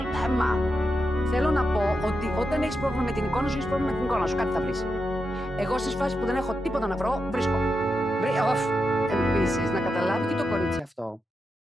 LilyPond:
<<
  \new Staff \with { instrumentName = "Pipe organ" } { \time 4/4 \key fis \minor \tempo 4 = 67 fis'2 gis'2 | fis'2. r4 | <cis' a'>2 <b e' b'>2 | }
  \new Staff \with { instrumentName = "Pipe organ" } { \clef bass \time 4/4 \key fis \minor << { d,16 b16 fis16 d'8 b16 fis16 d'16 dis,16 gis16 fis16 bis16 cis,16 b16 eis16 cis'16 | fis,16 a16 fis16 cis'8 a16 fis16 cis'16 cis16 a16 fis16 cis'8 a16 fis16 cis'16 | fis,8 a,8 cis8 a,8 fis,8 a,8 gis,8 e,8 | } \\ { d,,2 dis,,4 cis,,4 | fis,,1 | fis,,8 r4. fis,,8 r4. | } >> }
>>